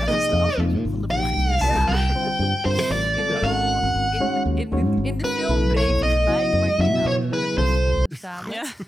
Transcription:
0.08 reed electric piano C3 F3 A#3 D#4 G#4, lead electric guitar D#5
0.33 fingered electric bass F2
0.58 fingered electric bass F2, reed electric piano C3 F3 A#3 D#4 F4
0.72 fingered electric bass A#2
0.85 fingered electric bass G#1
1.10 fingered electric bass A#1, reed electric piano C3 F3 A#3 D#4 G4, lead electric guitar G5
1.37 fingered electric bass C2
1.53 lead electric guitar F5
1.61 fingered electric bass C2, reed electric piano D3 G3 C4 F4 A#4, lead electric guitar A5
1.76 fingered electric bass C2
1.87 fingered electric bass C2, lead electric guitar G5
2.14 reed electric piano D3 G3 C4 F4 C5
2.39 fingered electric bass G2
2.65 fingered electric bass G2, reed electric piano D3 G3 C4 F4 A#4, lead electric guitar C5
2.79 fingered electric bass C3
2.90 fingered electric bass A1, lead electric guitar D5
3.17 reed electric piano D3 G3 C4 F4 A4
3.42 fingered electric bass G#1, reed electric piano D#3 G#3 C#4 F#4 A#4, lead electric guitar F#5
3.83 fingered electric bass G#1
3.94 fingered electric bass G#1
4.20 reed electric piano D#3 G#3 C#4 F#4 C#5
4.46 fingered electric bass D#2
4.72 fingered electric bass D#2, reed electric piano D#3 G#3 C#4 F#4 C#5
4.85 fingered electric bass G#2
4.97 fingered electric bass G#1
5.24 reed electric piano D#3 G#3 C#4 F#4 A#4, lead electric guitar B4
5.49 fingered electric bass B1, reed electric piano C#3 F#3 B3 E4 A4
5.77 lead electric guitar C#5
5.89 fingered electric bass B1
6.01 fingered electric bass B1, lead electric guitar D#5
6.27 reed electric piano C#3 F#3 B3 E4 F#4
6.53 fingered electric bass F#2
6.78 fingered electric bass F#2, reed electric piano C#3 F#3 B3 E4 F#4, lead electric guitar E5
6.92 fingered electric bass B2
7.05 fingered electric bass B2, lead electric guitar C#5
7.30 reed electric piano C#3 F#3 B3 E4 G#4, lead electric guitar B4
7.57 fingered electric bass C2, reed electric piano D3 G3 C4 F4 A4, lead electric guitar C5
7.97 fingered electric bass C2

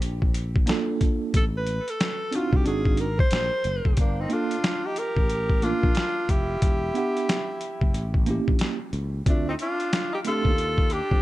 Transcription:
Already playing: fretless electric bass A#1, alto saxophone G4
0.02 closed hi-hat
0.22 kick
0.34 closed hi-hat
0.56 kick
0.66 tine electric piano A#3 D4 F4 A4, snare, closed hi-hat
1.01 kick, closed hi-hat
1.34 fretless electric bass A1, alto saxophone A4, kick, closed hi-hat
1.57 alto saxophone B4
1.67 closed hi-hat
1.88 alto saxophone A4, closed hi-hat
2.00 snare, closed hi-hat
2.31 tine electric piano C4 D4 D#4 F#4, alto saxophone F4, closed hi-hat
2.52 fretless electric bass C2, alto saxophone G4, kick
2.64 fretless electric bass G#1, tine electric piano C4 D4 D#4 F#4, alto saxophone G#4, closed hi-hat
2.85 kick
2.97 alto saxophone A#4, closed hi-hat
3.19 alto saxophone C5, kick
3.31 fretless electric bass A#1, snare, closed hi-hat
3.64 fretless electric bass F#1, closed hi-hat
3.85 fretless electric bass F1, kick
3.97 fretless electric bass G1, tenor saxophone A#3, alto saxophone D4, kick, closed hi-hat
4.20 tenor saxophone C4, alto saxophone D#4
4.29 tine electric piano A#3 D4 F4, alto saxophone F4, closed hi-hat
4.34 tenor saxophone D4, tine electric piano A4
4.51 closed hi-hat
4.64 snare, closed hi-hat
4.86 tenor saxophone D#4, alto saxophone G4
4.96 tenor saxophone G4, alto saxophone A#4, closed hi-hat
5.17 fretless electric bass A1, kick
5.30 closed hi-hat
5.50 kick
5.62 tine electric piano A#3 D4 F4 A#4, tenor saxophone D4, alto saxophone F4, closed hi-hat
5.83 fretless electric bass A#1, kick
5.95 snare, closed hi-hat
6.29 fretless electric bass F1, tenor saxophone E4, alto saxophone G4, kick, closed hi-hat
6.62 fretless electric bass E1, kick, closed hi-hat
6.94 tine electric piano B3 D4 F#5, closed hi-hat
6.99 tine electric piano G4
7.17 closed hi-hat
7.29 snare, closed hi-hat
7.61 closed hi-hat
7.81 fretless electric bass F#1, kick
7.94 fretless electric bass A1, closed hi-hat
8.14 kick
8.26 tine electric piano A#3 C#4 E4, closed hi-hat
8.30 tine electric piano G4
8.48 fretless electric bass A#1, kick
8.59 snare, closed hi-hat
8.93 fretless electric bass C#2, closed hi-hat
9.26 fretless electric bass D2, tine electric piano A3 C4 D4, tenor saxophone A3, alto saxophone D4, kick, closed hi-hat
9.30 tine electric piano F4
9.48 tenor saxophone C4, alto saxophone D#4
9.59 tenor saxophone D4, alto saxophone F4, closed hi-hat
9.80 closed hi-hat
9.93 snare, closed hi-hat
10.13 tenor saxophone D#4, alto saxophone G4
10.25 tine electric piano A3 C4 D4, tenor saxophone F4, alto saxophone A4, closed hi-hat
10.29 tine electric piano G4
10.45 fretless electric bass D#2, kick
10.58 closed hi-hat
10.78 kick
10.90 tenor saxophone D4, alto saxophone G4, closed hi-hat
11.11 fretless electric bass F2, kick

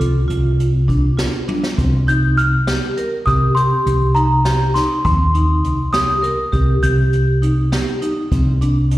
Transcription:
Already playing: celesta D6
0.00 fretless electric bass C2, vibraphone F4, closed hi-hat
0.28 fretless electric bass C2, vibraphone F4, closed hi-hat
0.60 closed hi-hat
0.88 vibraphone D4, kick, closed hi-hat
1.18 vibraphone F4, snare, closed hi-hat
1.48 vibraphone D4, high tom
1.64 snare
1.77 fretless electric bass C2, vibraphone C4, kick, closed hi-hat
2.07 vibraphone D#4, celesta G6, closed hi-hat
2.38 celesta F6, closed hi-hat
2.67 vibraphone G4, snare, closed hi-hat
2.97 vibraphone A#4, closed hi-hat
3.26 fretless electric bass C3, vibraphone G4, celesta D#6, kick, closed hi-hat
3.55 vibraphone G4, celesta C6, closed hi-hat
3.86 fretless electric bass C2, closed hi-hat
4.15 vibraphone D#4, celesta A#5, closed hi-hat
4.45 vibraphone G4, snare, closed hi-hat
4.74 vibraphone D#4, celesta C6, snare, closed hi-hat
5.05 fretless electric bass D#2, vibraphone C4, celesta C6, kick, closed hi-hat
5.34 vibraphone D#4, closed hi-hat
5.64 fretless electric bass C2, closed hi-hat
5.93 vibraphone G4, celesta D#6, snare, closed hi-hat
6.23 vibraphone A#4, closed hi-hat
6.52 fretless electric bass C2, vibraphone G4, kick, closed hi-hat
6.83 fretless electric bass C2, vibraphone G4, celesta G6, closed hi-hat
7.13 closed hi-hat
7.42 vibraphone D#4, closed hi-hat
7.72 vibraphone G4, snare, closed hi-hat
8.02 vibraphone D#4, closed hi-hat
8.32 fretless electric bass C2, vibraphone C4, kick, closed hi-hat
8.61 vibraphone D4, closed hi-hat
8.91 closed hi-hat

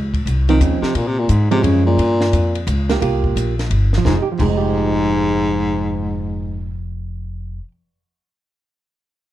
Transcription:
Already playing: upright bass C#2
0.14 kick, ride
0.26 upright bass C2, kick, hi-hat pedal, ride
0.49 baritone saxophone D#3, hollow-body jazz guitar F3 C4 D#4, ride
0.60 upright bass D#2, baritone saxophone C#3, kick, hi-hat pedal, ride
0.82 baritone saxophone C3, muted upright bass stroke, snare
0.95 upright bass A#2, baritone saxophone A#2, kick, ride
1.07 baritone saxophone C3
1.19 baritone saxophone A#2
1.29 upright bass G#2, baritone saxophone G#2, kick, hi-hat pedal, ride
1.51 baritone saxophone C3, hollow-body jazz guitar F3 G#3 C#4, ride
1.63 upright bass F#2, baritone saxophone C#3, kick, ride
1.86 baritone saxophone A#2
1.98 upright bass G2, kick, ride
2.21 snare
2.33 upright bass F2, kick, hi-hat pedal, ride
2.55 ride
2.67 upright bass C#2, kick, hi-hat pedal, ride
2.89 hollow-body jazz guitar A#3 F4 G4, snare, ride
3.01 upright bass C2, hollow-body jazz guitar A#3 F4 G4, kick, ride
3.24 kick
3.36 upright bass A#1, kick, hi-hat pedal, ride
3.59 snare, ride
3.70 upright bass G1, kick, ride
3.93 snare
3.98 hollow-body jazz guitar F3
4.05 upright bass F1, baritone saxophone G#2, hollow-body jazz guitar G#3, kick, snare
4.15 hollow-body jazz guitar D#4
4.22 hollow-body jazz guitar G4
4.32 hollow-body jazz guitar F3
4.39 upright bass F1, baritone saxophone G#2, hollow-body jazz guitar G#3, kick, crash
4.50 hollow-body jazz guitar D#4
4.57 hollow-body jazz guitar G4

